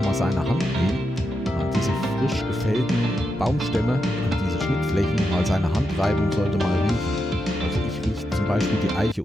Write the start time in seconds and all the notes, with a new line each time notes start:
Already playing: C2 C3 G3 A#3 C4 E4 G4 A#4 E5
0.03 G3 C4 E4 A#4, closed hi-hat
0.32 C2, muted clean electric guitar stroke, closed hi-hat
0.46 G3 C4 E4 A#4
0.60 C2, muted clean electric guitar stroke, snare, closed hi-hat
0.74 G3 C4 E4 A#4
0.89 C3 G3 C4 E4 A#4, kick, closed hi-hat
1.03 muted clean electric guitar stroke
1.17 C2, muted clean electric guitar stroke, kick, closed hi-hat
1.32 muted clean electric guitar stroke
1.46 C2 C4 G4 A#4 E5, kick, closed hi-hat
1.60 muted clean electric guitar stroke
1.75 C2 C6, muted clean electric guitar stroke, snare, closed hi-hat
1.89 A#5, muted clean electric guitar stroke
2.03 A1 G3 C4 E4 A#4 A5, closed hi-hat
2.17 G3 C4 E4 A#4 G5
2.31 A#1 A#2 D3 F3 A3 D4 F4 A4 A#4 E5, kick, closed hi-hat
2.39 F5
2.60 A#1, muted clean electric guitar stroke, closed hi-hat
2.75 A3 D4 F4 A4
2.89 A#1, muted clean electric guitar stroke, snare, closed hi-hat
3.03 A3 D4 F4 A4
3.17 A#2 A3 D4 F4 A4, kick, closed hi-hat
3.32 muted clean electric guitar stroke
3.46 A#1, muted clean electric guitar stroke, kick, closed hi-hat
3.60 A3 D4 F4 A4
3.74 A#1 D4 A4 A#4 F5, muted clean electric guitar stroke, kick, closed hi-hat
3.89 muted clean electric guitar stroke
4.03 A1, muted clean electric guitar stroke, snare, closed hi-hat
4.17 muted clean electric guitar stroke
4.31 D2 A3 D4 F4 A4 A#4 F5, kick, closed hi-hat
4.46 A3 D4 F4 A4
4.60 D#2 D#3 F3 G3 A#3 D4 D#4 G4 D5 F5, closed hi-hat
4.89 D#2, muted clean electric guitar stroke, closed hi-hat
5.03 F3 A#3 D4 G4
5.17 D#2, muted clean electric guitar stroke, snare, closed hi-hat
5.32 F3 A#3 D4 G4
5.46 D#3 F3 A#3 D4 G4, kick, closed hi-hat
5.60 muted clean electric guitar stroke
5.75 D#2, muted clean electric guitar stroke, kick, snare, closed hi-hat
5.89 muted clean electric guitar stroke, snare
6.03 D#2 D#4 G4 D5 F5, closed hi-hat
6.18 muted clean electric guitar stroke, high tom
6.32 D2, muted clean electric guitar stroke, closed hi-hat, mid tom
6.46 muted clean electric guitar stroke
6.60 C#2 F3 A#3 D4 D#4 G4 D5 G5, floor tom, open hi-hat
6.74 F3 A#3 D4 G4, floor tom
6.89 D2 D3 F3 A3 C4 D4 F4 A4 C5 F5, kick, closed hi-hat, crash
7.18 D2, muted clean electric guitar stroke, closed hi-hat
7.32 F3 C4 D4 A4, kick
7.46 D2, muted clean electric guitar stroke, snare, closed hi-hat, tambourine
7.60 F3 C4 D4 A4
7.75 D2 F3 C4 D4 A4, kick, closed hi-hat
7.89 muted clean electric guitar stroke
8.03 D2, muted clean electric guitar stroke, kick, closed hi-hat
8.17 muted clean electric guitar stroke
8.32 C2 D4 F4 A4 C5 F5, kick, closed hi-hat
8.46 muted clean electric guitar stroke
8.60 D2, muted clean electric guitar stroke, snare, closed hi-hat, tambourine
8.75 muted clean electric guitar stroke
8.89 D2 F3 C4 D4 A4, closed hi-hat
9.03 F3 C4 D4 A4